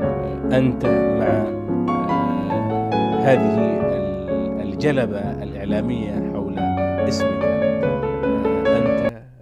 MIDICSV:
0, 0, Header, 1, 2, 480
1, 0, Start_track
1, 0, Key_signature, 3, "minor"
1, 0, Tempo, 410678
1, 43, Time_signature, 3, 2, 24, 8
1, 3406, Tempo, 459418
1, 7246, Tempo, 412088
1, 10160, End_track
2, 0, Start_track
2, 0, Title_t, "Grand piano"
2, 0, Program_c, 0, 0
2, 0, Control_c, 0, 64, 127
2, 20, Note_on_c, 0, 73, 64
2, 34, Note_on_c, 0, 66, 54
2, 39, Note_on_c, 0, 37, 60
2, 63, Control_c, 0, 64, 0
2, 273, Control_c, 0, 64, 127
2, 493, Note_off_c, 0, 37, 0
2, 508, Note_on_c, 0, 57, 48
2, 514, Note_on_c, 0, 61, 52
2, 705, Note_off_c, 0, 66, 0
2, 744, Note_off_c, 0, 73, 0
2, 962, Note_off_c, 0, 57, 0
2, 965, Note_off_c, 0, 61, 0
2, 988, Note_on_c, 0, 74, 97
2, 997, Note_on_c, 0, 66, 71
2, 1001, Note_on_c, 0, 54, 46
2, 1005, Note_on_c, 0, 57, 47
2, 1011, Note_on_c, 0, 61, 57
2, 1445, Note_off_c, 0, 54, 0
2, 1447, Note_off_c, 0, 57, 0
2, 1450, Note_off_c, 0, 61, 0
2, 1455, Note_off_c, 0, 66, 0
2, 1469, Note_on_c, 0, 73, 69
2, 1483, Note_on_c, 0, 65, 59
2, 1485, Note_off_c, 0, 74, 0
2, 1490, Note_on_c, 0, 44, 52
2, 1518, Control_c, 0, 64, 0
2, 1669, Control_c, 0, 64, 127
2, 1952, Note_off_c, 0, 44, 0
2, 1964, Note_on_c, 0, 53, 49
2, 1967, Note_on_c, 0, 59, 47
2, 1970, Note_on_c, 0, 61, 49
2, 2158, Note_off_c, 0, 65, 0
2, 2194, Note_on_c, 0, 85, 95
2, 2198, Note_off_c, 0, 73, 0
2, 2207, Note_on_c, 0, 77, 68
2, 2406, Note_off_c, 0, 53, 0
2, 2408, Note_off_c, 0, 59, 0
2, 2409, Note_off_c, 0, 61, 0
2, 2436, Note_off_c, 0, 77, 0
2, 2444, Note_on_c, 0, 83, 96
2, 2447, Note_off_c, 0, 85, 0
2, 2460, Note_on_c, 0, 53, 43
2, 2461, Note_on_c, 0, 77, 70
2, 2465, Note_on_c, 0, 59, 41
2, 2467, Note_on_c, 0, 61, 48
2, 2886, Note_off_c, 0, 53, 0
2, 2888, Note_off_c, 0, 59, 0
2, 2889, Note_off_c, 0, 61, 0
2, 2900, Note_off_c, 0, 77, 0
2, 2922, Note_on_c, 0, 81, 85
2, 2924, Note_off_c, 0, 83, 0
2, 2936, Note_on_c, 0, 73, 63
2, 2940, Note_on_c, 0, 45, 51
2, 2954, Control_c, 0, 64, 0
2, 3146, Control_c, 0, 64, 127
2, 3150, Note_off_c, 0, 73, 0
2, 3153, Note_on_c, 0, 78, 72
2, 3159, Note_off_c, 0, 81, 0
2, 3170, Note_on_c, 0, 69, 56
2, 3394, Note_off_c, 0, 69, 0
2, 3398, Note_off_c, 0, 45, 0
2, 3402, Note_off_c, 0, 78, 0
2, 3408, Note_on_c, 0, 80, 92
2, 3415, Note_on_c, 0, 71, 63
2, 3426, Note_on_c, 0, 54, 42
2, 3426, Note_on_c, 0, 57, 42
2, 3430, Note_on_c, 0, 61, 42
2, 3623, Note_off_c, 0, 71, 0
2, 3624, Note_on_c, 0, 78, 79
2, 3636, Note_off_c, 0, 80, 0
2, 3637, Note_on_c, 0, 69, 58
2, 3839, Note_off_c, 0, 54, 0
2, 3839, Note_off_c, 0, 57, 0
2, 3841, Note_off_c, 0, 61, 0
2, 3856, Note_off_c, 0, 69, 0
2, 3862, Note_on_c, 0, 76, 82
2, 3866, Note_off_c, 0, 78, 0
2, 3871, Note_on_c, 0, 68, 63
2, 3876, Note_on_c, 0, 54, 43
2, 3881, Note_on_c, 0, 57, 38
2, 3884, Note_on_c, 0, 61, 42
2, 4094, Note_off_c, 0, 68, 0
2, 4098, Note_on_c, 0, 74, 70
2, 4107, Note_off_c, 0, 76, 0
2, 4112, Note_on_c, 0, 66, 50
2, 4311, Note_off_c, 0, 54, 0
2, 4314, Note_off_c, 0, 57, 0
2, 4315, Note_off_c, 0, 61, 0
2, 4316, Note_off_c, 0, 74, 0
2, 4327, Note_off_c, 0, 66, 0
2, 4332, Note_on_c, 0, 74, 73
2, 4343, Note_on_c, 0, 66, 50
2, 4350, Note_on_c, 0, 37, 44
2, 4374, Control_c, 0, 64, 0
2, 4555, Control_c, 0, 64, 127
2, 4801, Note_off_c, 0, 66, 0
2, 4824, Note_off_c, 0, 37, 0
2, 4830, Note_off_c, 0, 74, 0
2, 4830, Note_on_c, 0, 73, 58
2, 4847, Note_on_c, 0, 66, 42
2, 4849, Note_on_c, 0, 54, 35
2, 4855, Note_on_c, 0, 57, 36
2, 4859, Note_on_c, 0, 61, 42
2, 5299, Note_off_c, 0, 54, 0
2, 5302, Note_off_c, 0, 57, 0
2, 5304, Note_off_c, 0, 61, 0
2, 5342, Note_on_c, 0, 54, 39
2, 5350, Note_on_c, 0, 57, 37
2, 5354, Note_on_c, 0, 61, 39
2, 5789, Note_off_c, 0, 54, 0
2, 5792, Note_off_c, 0, 57, 0
2, 5795, Note_off_c, 0, 61, 0
2, 5833, Note_on_c, 0, 37, 44
2, 5846, Control_c, 0, 64, 0
2, 6043, Control_c, 0, 64, 127
2, 6289, Note_off_c, 0, 37, 0
2, 6296, Note_on_c, 0, 53, 33
2, 6298, Note_on_c, 0, 56, 38
2, 6303, Note_on_c, 0, 61, 41
2, 6738, Note_off_c, 0, 53, 0
2, 6740, Note_off_c, 0, 56, 0
2, 6742, Note_off_c, 0, 61, 0
2, 6779, Note_on_c, 0, 53, 38
2, 6784, Note_on_c, 0, 56, 37
2, 6791, Note_on_c, 0, 61, 38
2, 6986, Note_off_c, 0, 66, 0
2, 7019, Note_off_c, 0, 73, 0
2, 7202, Note_off_c, 0, 53, 0
2, 7205, Note_off_c, 0, 56, 0
2, 7208, Note_off_c, 0, 61, 0
2, 7229, Note_on_c, 0, 78, 88
2, 7240, Note_on_c, 0, 42, 54
2, 7267, Control_c, 0, 64, 0
2, 7429, Control_c, 0, 64, 127
2, 7460, Note_on_c, 0, 74, 80
2, 7470, Note_off_c, 0, 78, 0
2, 7700, Note_on_c, 0, 73, 75
2, 7705, Note_off_c, 0, 42, 0
2, 7712, Note_off_c, 0, 74, 0
2, 7721, Note_on_c, 0, 61, 49
2, 7724, Note_on_c, 0, 57, 42
2, 7936, Note_off_c, 0, 73, 0
2, 7954, Note_on_c, 0, 73, 91
2, 8177, Note_off_c, 0, 61, 0
2, 8178, Note_off_c, 0, 57, 0
2, 8202, Note_on_c, 0, 74, 88
2, 8215, Note_off_c, 0, 73, 0
2, 8223, Note_on_c, 0, 57, 50
2, 8224, Note_on_c, 0, 61, 50
2, 8444, Note_on_c, 0, 73, 81
2, 8461, Note_off_c, 0, 74, 0
2, 8663, Note_off_c, 0, 57, 0
2, 8664, Note_off_c, 0, 61, 0
2, 8689, Note_on_c, 0, 71, 92
2, 8696, Note_off_c, 0, 73, 0
2, 8705, Note_on_c, 0, 37, 56
2, 8731, Control_c, 0, 64, 0
2, 8893, Control_c, 0, 64, 127
2, 8921, Note_on_c, 0, 69, 78
2, 8934, Note_off_c, 0, 71, 0
2, 9158, Note_on_c, 0, 71, 90
2, 9165, Note_off_c, 0, 37, 0
2, 9171, Note_off_c, 0, 69, 0
2, 9176, Note_on_c, 0, 57, 43
2, 9181, Note_on_c, 0, 61, 53
2, 9409, Note_on_c, 0, 69, 91
2, 9412, Note_off_c, 0, 71, 0
2, 9617, Note_off_c, 0, 57, 0
2, 9620, Note_off_c, 0, 61, 0
2, 9648, Note_on_c, 0, 73, 102
2, 9659, Note_off_c, 0, 69, 0
2, 9668, Note_on_c, 0, 57, 47
2, 9672, Note_on_c, 0, 61, 53
2, 9888, Note_on_c, 0, 74, 92
2, 9892, Note_off_c, 0, 73, 0
2, 10083, Note_off_c, 0, 57, 0
2, 10085, Note_off_c, 0, 61, 0
2, 10108, Note_on_c, 0, 73, 81
2, 10121, Note_off_c, 0, 74, 0
2, 10151, Control_c, 0, 64, 0
2, 10160, Note_off_c, 0, 73, 0
2, 10160, End_track
0, 0, End_of_file